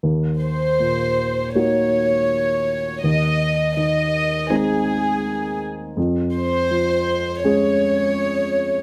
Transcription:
<<
  \new Staff \with { instrumentName = "Violin section" } { \time 4/4 \key ees \dorian \tempo 4 = 82 r8 c''4. des''2 | ees''4 ees''4 aes'4. r8 | r8 c''4. des''2 | }
  \new Staff \with { instrumentName = "Upright piano" } { \clef bass \time 4/4 \key ees \dorian ees,4 bes,4 <bes ees' ges'>2 | ees,4 ees4 <aes c' ees'>2 | f,4 f4 <aes des' aes'>2 | }
>>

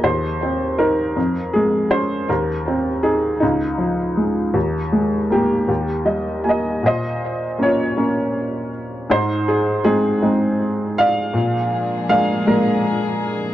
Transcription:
<<
  \new Staff \with { instrumentName = "Upright piano" } { \time 6/8 \key bes \dorian \tempo 4. = 53 << { c''4 bes'4 aes'8 c''8 | bes'4 aes'8 ees'4.~ | ees'4 g'4 ees''8 <ees'' aes''>8 | ees''4 des''2 |
c''8 aes'8 aes'4. f''8~ | f''4 f''8 bes'4. | } \\ { r2. | r2. | r4 bes4. r8 | c''4 f'2 |
ees'4. r4 d''8~ | d''4 r2 | } >> }
  \new Staff \with { instrumentName = "Upright piano" } { \time 6/8 \key bes \dorian ees,8 c'8 ees'8 f,8 aes8 des'8 | ees,8 c'8 ees'8 des,8 f8 aes8 | ees,8 aes8 bes8 ees,8 g8 bes8 | bes,4 <bes des'>8 <bes des'>4 r8 |
aes,4 <aes c' ees'>8 <aes c' ees'>4 r8 | bes,4 <aes bes d'>8 <aes bes d'>4 r8 | }
  \new Staff \with { instrumentName = "String section" } { \time 6/8 \key bes \dorian r2. | r2. | r2. | r2. |
r2. | <f aes bes d' aes'>2. | }
>>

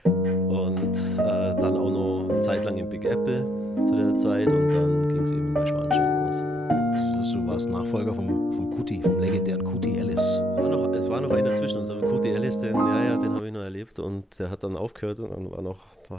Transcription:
\new Staff \with { instrumentName = "Felt piano" } { \time 3/4 \key ges \lydian \tempo 4 = 81 << { ges,4 bes4 <des' ges'>4 | aes,4 aes4 <c' ees'>4 | d4 d'4 <d' fis'>4 | bes,4 bes4 <d' f'>4 |
ges,4 bes4 <des' ges'>4 | aes,4 aes4 <c' ees' aes'' c''' ees'''>4 | } \\ { bes'4. ees''8 des''4 | c''4 bes'4. r8 | a'4. d''8 fis''4 | f''2~ f''8 r8 |
bes'4. ees''8 des''4 | c''4 bes'4. r8 | } >> }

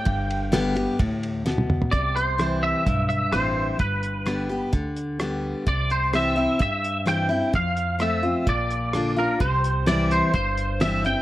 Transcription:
<<
  \new Staff \with { instrumentName = "Clean electric guitar" } { \time 4/4 \key g \major \tempo 4 = 128 g''2. r4 | \key c \major d''8 c''4 e''4 e''8 c''4 | b'2 r2 | d''8 c''8 e''4 e''4 g''4 |
f''4 e''4 d''4. bes'8 | c''4 d''8 c''8 c''4 e''8 g''8 | }
  \new Staff \with { instrumentName = "Steel-string acoustic guitar" } { \time 4/4 \key g \major << { r4 <d g b g'>8 <b g'>8 r2 | \key c \major r4 <e g c' e'>4 r4 <e g c' e'>4 | r4 <d g b g'>8 <b g'>8 r4 <d g b g'>4 | r4 <e g c' e'>8 <c' e'>8 r4 <e g c' e'>8 <c' e'>8 |
r4 <f a c' f'>8 <c' f'>8 r4 <d bes d' f'>8 <d' f'>8 | r4 <e g c' e'>4 r4 <e g c' e'>8 <c' e'>8 | } \\ { g,2 a,4 b,4 | c2 g,2 | g,2 d2 | c2 g,2 |
f,2 bes,2 | c2 g,2 | } >> }
  \new Staff \with { instrumentName = "Upright bass" } { \clef bass \time 4/4 \key g \major g,,2 d,2 | \key c \major c,2 b,,4 a,,4 | g,,2 d,2 | c,2 g,2 |
f,2 bes,,2 | c,2 g,,2 | }
  \new DrumStaff \with { instrumentName = "Drums" } \drummode { \time 4/4 <bd cymr>8 cymr8 <cymr sn>8 cymr8 <bd cymr>8 cymr8 sn16 tommh16 toml16 tomfh16 | <hh bd>8 hh8 <hh ss>4 <hh bd>8 hh8 <hh ss>4 | <hh bd>8 hh8 <hh ss>4 <hh bd>8 hh8 <hh ss>4 | <hh bd>8 hh8 <hh ss>4 <hh bd>8 hh8 <hh ss>4 |
<hh bd>8 hh8 <hh ss>4 <hh bd>8 hh8 <hh ss>4 | <hh bd>8 hh8 <hh sn>8 hh8 <hh bd>8 hh8 <hh sn>8 hh8 | }
>>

